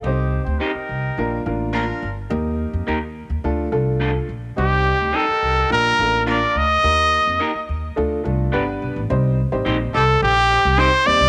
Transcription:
<<
  \new Staff \with { instrumentName = "Vibraphone" } { \time 4/4 \key c \dorian \tempo 4 = 106 r1 | r1 | r1 | r1 |
r4. a'8 r4 c''8 d''8 | }
  \new Staff \with { instrumentName = "Trumpet" } { \time 4/4 \key c \dorian r1 | r1 | g'4 a'4 bes'4 d''8 ees''8~ | ees''4. r2 r8 |
r4. a'8 g'4 c''8 d''8 | }
  \new Staff \with { instrumentName = "Horn section" } { \time 4/4 \key c \dorian <c' ees' g'>8. <ees' g' c''>16 <ees' g' bes'>4. r8 <d' f' bes'>8. r16 | r1 | <c' ees' g'>8. <ees' g' c''>16 <ees' g' bes'>4. r8 <d' f' bes'>8. r16 | r1 |
r4. <c' ees' g'>16 r16 <c' ees' g'>16 r16 <c' ees' g'>16 r16 <c' ees' g'>8. r16 | }
  \new Staff \with { instrumentName = "Clean electric guitar" } { \time 4/4 \key c \dorian r4 <g c' ees' g'>8 r4. <bes d' f' bes'>8 r8 | r4 <bes ees' g' bes'>8 r4. <a d' f' a'>8 r8 | r4 <g c' ees' g'>8 r4. <bes d' f' bes'>8 r8 | r4 <bes ees' g' bes'>8 r4. <b d' g' b'>8 r8 |
r4 <c' ees' g' c''>8 r4. <c' ees' g' c''>8 r8 | }
  \new Staff \with { instrumentName = "Upright piano" } { \time 4/4 \key c \dorian << { <a' f''>16 r2. r8. | r1 | r1 | r1 |
r1 | } \\ { <c' ees' g' c''>4~ <c' ees' g' c''>16 r8. <bes d' f' bes'>8 <bes d' f' bes'>4 r8 | <bes ees' g' bes'>4~ <bes ees' g' bes'>16 r8. <a d' f' a'>8 <a d' f' a'>4 r8 | <g c' ees' g'>4~ <g c' ees' g'>16 r8. <bes d' f' bes'>8 <bes d' f' a' bes'>4 r8 | <bes ees' g' bes'>4~ <bes ees' g' bes'>16 r8. <a d' f' a'>8 <a d' f' a'>8 <b d' g' b'>8. r16 |
<g c' ees' g' c''>8 r16 <g c' ees' g' c''>4~ <g c' ees' g' c''>16 r4. <g c' ees' g' c''>16 r16 | } >> }
  \new Staff \with { instrumentName = "Upright bass" } { \clef bass \time 4/4 \key c \dorian c,8. d,16 r8 c,8 bes,,8 a,,4 g,,8 | ees,8. f,16 ees,8. ees,16 d,8 c,4 bes,,8 | c,8. d,16 r8 c,8 bes,,8 a,,4 d,8 | ees,8. f,16 r8 ees,8 d,8 c,8 g,,8 b,,16 a,,16 |
c,8. a,,16 bes,,8 c,8 bes,,8. c,8 r16 ees,16 c,16 | }
>>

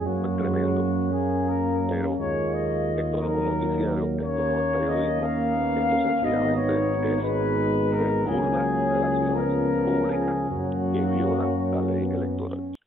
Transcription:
<<
  \new Staff \with { instrumentName = "Cornet" } { \time 6/8 \key fis \major \tempo 4. = 57 fis'4. gis'8 ais'8 r8 | cis''8 dis''4 ais'4 r8 | cis''4 dis''8 eis''4. | dis''8 cis''4 b'4 ais'8 |
gis'4. ais'4 gis'8 | fis'2~ fis'8 r8 | }
  \new Staff \with { instrumentName = "French horn section" } { \time 6/8 \key fis \major cis'2. | eis'4. dis'4. | cis'4. ais8 b8 cis'8 | dis'4. dis'4. |
cis'4. cis'4. | cis'2~ cis'8 r8 | }
  \new Staff \with { instrumentName = "Euphonium" } { \time 6/8 \key fis \major ais8 gis8 ais2 | ais4 r8 ais4. | ais4. cis'4. | b4. b4. |
ais4. b4. | ais4. ais8 b8 cis'8 | }
  \new Staff \with { instrumentName = "Trombone" } { \clef bass \time 6/8 \key fis \major fis4. ais4. | gis4 r8 fis4. | ais4. ais4. | b4. gis4. |
fis4. eis4. | fis2~ fis8 r8 | }
  \new Staff \with { instrumentName = "Tuba" } { \clef bass \time 6/8 \key fis \major fis,2. | dis,2.~ | dis,2~ dis,8 r8 | gis,,2. |
cis,2. | fis,2~ fis,8 r8 | }
>>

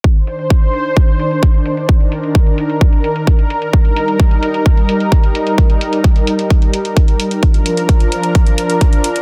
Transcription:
<<
  \new Staff \with { instrumentName = "Analog synth pad" } { \time 4/4 \key c \minor \tempo 4 = 130 << { c''1 | bes'1~ | bes'1~ | bes'1 |
bes'1 | } \\ { <ees d'>1~ | <ees d'>1 | <g ees'>1~ | <g ees'>1 |
<f d'>1 | } >> }
  \new DrumStaff \with { instrumentName = "Drums" } \drummode { \time 4/4 bd16 hh16 hh16 hh16 bd16 hh16 hh16 hh16 bd16 hh16 hh16 hh16 <hh bd>16 hh16 hh16 hh16 | bd16 hh16 hh16 hh16 <hh bd>16 hh16 hh16 hh16 <hh bd>16 hh16 hh16 hh16 <hh bd>16 hh16 hh16 hh16 | <hh bd>16 hh16 hh16 hh16 <hh bd>16 hh16 hh16 hh16 <hh bd>16 hh16 hh16 hh16 <hh bd>16 hh16 hh16 hh16 | <hh bd>16 hh16 hh16 hh16 <hh bd>16 hh16 hh16 hh16 <hh bd>16 hh16 hh16 hh16 <hh bd>16 hh16 hh16 hh16 |
<hh bd>16 hh16 hh16 hh16 <hh bd>16 hh16 hh16 hh16 <hh bd>16 hh16 hh16 hh16 <hh bd>16 hh16 hh16 hh16 | }
>>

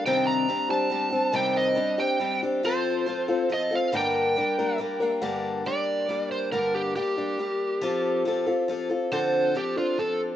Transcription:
<<
  \new Staff \with { instrumentName = "Electric slide guitar" } { \time 3/4 \key g \minor \tempo 4 = 139 g''8 bes''4 a''4. | g''8 ees''4 g''4 r8 | c''2 ees''8 f''8 | g''2 r4 |
r4 d''4. c''8 | bes'8 g'8 g'2~ | g'4 r2 | c''4 g'8 f'8 a'8 r8 | }
  \new Staff \with { instrumentName = "Steel-string acoustic guitar" } { \time 3/4 \key g \minor <c ees g c' d' g'>4 <g c' d' g'>8 <g c' d' g'>8 <g c' d' g'>8 <g c' d' g'>8 | <c ees g c' d' g'>4 <g c' d' g'>8 <g c' d' g'>8 <g c' d' g'>8 <g c' d' g'>8 | <f c' f' a'>4 <f c' f' a'>8 <c' f' a'>8 <f c' f' a'>8 <c' f' a'>8 | <g, d g bes d' bes'>4 <g bes d' bes'>8 <g bes d' bes'>8 <g bes d' bes'>8 <g bes d' bes'>8 |
<g, d g bes d' g'>4 <g bes d' g'>4 <g bes d' g'>4 | <g, d g bes d' g'>4 <g bes d' g'>8 <g bes d' g'>8 <g bes d' g'>4 | <f c' f' a'>4 <f c' f' a'>8 <c' f' a'>8 <f c' f' a'>8 <c' f' a'>8 | <d f c' d' a'>4 <f c' d' a'>8 <c' d' a'>8 <f c' d' a'>4 | }
>>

